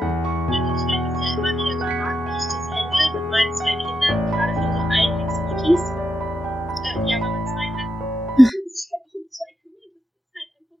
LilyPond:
<<
  \new Staff \with { instrumentName = "Grand piano" } { \time 9/8 \key a \mixolydian \tempo 4. = 43 << { r16 cis'''8 r4 r16 <fis''' gis''' b''' cis''''>2~ <fis''' gis''' b''' cis''''>8 | r16 b''8 r2 r8 b''8 r8. | } \\ { fis''8 gis''16 cis'''16 fis''16 cis'''16 gis'16 cis'''16 fis''16 cis'''16 gis''16 cis'''16 fis''16 cis'''16 gis'16 cis'''16 fis''16 cis'''16 | d''8 g''16 b''16 d''16 b''16 g'16 b''16 d''16 b''16 g''16 b''16 cis''8 a''16 b''16 cis''16 b''16 | } >> }
  \new Staff \with { instrumentName = "Grand piano" } { \clef bass \time 9/8 \key a \mixolydian e,8 b,4 r2. | a,,8 e,4 r4. a,,4. | }
>>